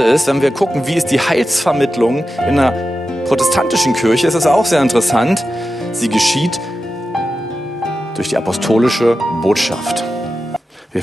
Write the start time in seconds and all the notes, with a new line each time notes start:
Already playing: A2 C4
0.00 F4 A5
0.36 F3
0.66 F5
0.70 C4
1.04 A2 A4
1.68 F5
1.73 F3
2.06 F4
2.38 F2 A4 F5
2.75 F4
3.08 F3 C4
3.39 A4 C6
3.74 C3 A5
4.11 F4
4.42 F3 F5
4.79 A4
5.10 A#2 A#4 F5
5.46 F4
5.80 F3 D4
6.13 A#4 A5
6.48 F3
6.83 F4
7.15 C3 G5
7.50 D3
7.82 D#3 G4 G5
8.19 D#4
8.52 G3 A#3
8.85 G4 D6
9.20 A#2 A#5
9.54 C4
9.72 D#4
9.86 F3 F5
10.24 D#3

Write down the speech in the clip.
ist, wenn wir gucken, wie ist die Heilsvermittlung in einer protestantischen Kirche, ist es auch sehr interessant. Sie geschieht durch die apostolische Botschaft. Wir